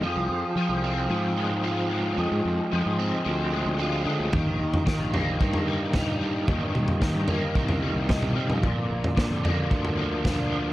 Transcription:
<<
  \new Staff \with { instrumentName = "Harmonium" } { \time 4/4 \key f \dorian \tempo 4 = 112 << { f''1 | ees''1~ | ees''1~ | ees''1 |
d''1 | } \\ { aes'1~ | aes'1 | g'1~ | g'1 |
f'1 | } >> }
  \new Staff \with { instrumentName = "Harmonium" } { \time 4/4 \key f \dorian c'1~ | c'1 | bes1~ | bes1~ |
bes1 | }
  \new Staff \with { instrumentName = "Overdriven electric guitar" } { \clef bass \time 4/4 \key f \dorian f4 f8 c'8 f8 aes8 f'8 aes8 | f4 f8 c'8 f8 aes8 f'8 aes8 | ees4 ees8 bes8 ees8 g8 ees'8 g8 | ees4 ees8 bes8 ees8 g8 ees'8 g8 |
bes,4 d8 bes8 d8 f8 d'8 f8 | }
  \new Staff \with { instrumentName = "Fingered electric bass" } { \clef bass \time 4/4 \key f \dorian f,16 c,16 f,16 r16 f16 c,8. aes,2 | f,16 aes,16 f,16 r16 f,16 aes,8 r16 d,8. d,8. d16 d,16 | ees,16 bes,,16 ees,16 r16 ees16 bes,,8. g,2 | ees,16 g,16 ees,16 r16 ees,16 g,8 r16 c,8. c,8. c16 f,16 |
bes,,16 f,16 bes,,16 r16 bes,16 f,8. d,2 | }
  \new DrumStaff \with { instrumentName = "Drums" } \drummode { \time 4/4 r4 r4 r4 r4 | r4 r4 r4 r4 | <bd tomfh>8. tomfh16 <bd sn>8 tomfh8 bd16 tomfh8. <bd sn tomfh toml>4 | <bd tomfh>8 toml16 tomfh16 <bd sn>8 tomfh8 bd16 tomfh8. <bd sn tomfh toml>16 toml8 toml16 |
<bd tomfh>8. tomfh16 <bd sn>8 tomfh8 bd16 tomfh8. <bd sn tomfh toml>4 | }
>>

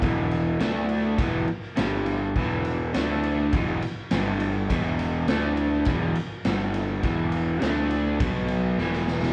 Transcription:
<<
  \new Staff \with { instrumentName = "Overdriven electric guitar" } { \clef bass \time 4/4 \key e \minor \tempo 4 = 103 <e, b, e>4 <d a d'>4 <e, b, e>8 r8 <g, d g>4 | <e, b, e>4 <d a d'>4 <e, b, e>8 r8 <g, d g>4 | <e, b, e>4 <d a d'>4 <e, b, e>8 r8 <g, d g>4 | <e, b, e>4 <d a d'>4 <b, fis b>4 <e, b, e>4 | }
  \new Staff \with { instrumentName = "Picked electric bass" } { \clef bass \time 4/4 \key e \minor e,,4 d,4 e,,8 r8 g,,4 | e,,4 d,4 e,,8 r8 g,,4 | e,,4 d,4 e,,8 r8 g,,4 | e,,4 d,4 b,,4 e,,4 | }
  \new DrumStaff \with { instrumentName = "Drums" } \drummode { \time 4/4 <bd cymr>8 cymr8 <cymr sn>8 cymr8 <bd cymr>8 cymr8 <cymr sn>8 cymr8 | <bd cymr>8 cymr8 <cymr sn>8 cymr8 <bd cymr>8 cymr8 <cymr sn>8 cymr8 | <bd cymr>8 cymr8 <cymr sn>8 cymr8 <bd cymr>8 cymr8 <cymr sn>8 cymr8 | <bd cymr>8 cymr8 <cymr sn>8 cymr8 <bd cymr>8 cymr8 sn16 sn16 sn16 sn16 | }
>>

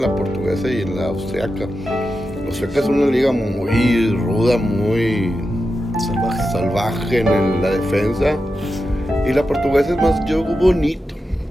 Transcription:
<<
  \new Staff \with { instrumentName = "Grand piano" } { \time 4/4 \key g \dorian \tempo 4 = 66 << { d''2 e''4 d''4 | bes'2 r8 a''16 g''16 f''16 d''8. | d''4. r8 e''8 f''8 g''8 e''8 | } \\ { <g' a'>2 <g' a'>4 <g' a'>4 | <d' f'>2 r2 | <g' a'>2 <g' a'>2 | } >> }
  \new Staff \with { instrumentName = "Grand piano" } { \clef bass \time 4/4 \key g \dorian <g,, g,>8 d8 g8 d8 g8 d'8 a8 d'8 | <bes,, bes,>8 f8 bes,8 f8 bes,8 f8 bes,8 f8 | <g,, g,>8 d8 g8 d8 g8 d'8 a8 d'8 | }
>>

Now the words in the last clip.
la portuguesa y en la austriaca. La austriaca es una liga muy ruda, muy Salvaje. salvaje en el- la defensa. Y la portuguesa es más juego bonito.